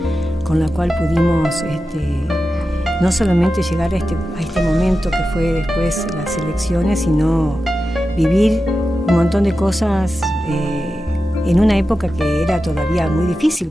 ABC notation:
X:1
M:4/4
L:1/16
Q:"Swing 16ths" 1/4=106
K:Dm
V:1 name="Grand piano"
z6 e2 c2 e4 z2 | d4 f4 c6 z2 | _e4 f4 d4 c3 z | z6 f2 _d2 d4 z2 |
e6 z2 a6 z2 | z6 d2 e2 c4 z2 |]
V:2 name="Synth keys"
[F,DEc]8- [F,DEc]2 [F,DEc]6 | [E,F,Dc]12 [^G,F=Gd]4 | [_A,FG_e]8- [A,FGe]2 [A,FGe]6 | [B,_D_Ac]12 z [B,DAc]3 |
[F,DEc]8- [F,DEc]2 [F,DEc]6 | [F,DEc]12 [^G,F=Gd]4 |]
V:3 name="Analog synth bass" clef=bass
D,,8- D,,2 z4 D,,2- | D,,2 C,,2 D,,8- D,,2 z2 | F,,,8- F,,,2 z4 B,,,2- | B,,,2 _A,,,2 B,,,8- B,,,2 C,,2 |
D,,8- D,,2 z4 D,,2- | D,,2 C,,2 D,,8- D,,2 z2 |]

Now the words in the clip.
con la cual pudimos este, no solamente llegar a este, a este momento que fue después las elecciones, sino vivir un montón de cosas eh, en una época que era todavía muy difícil,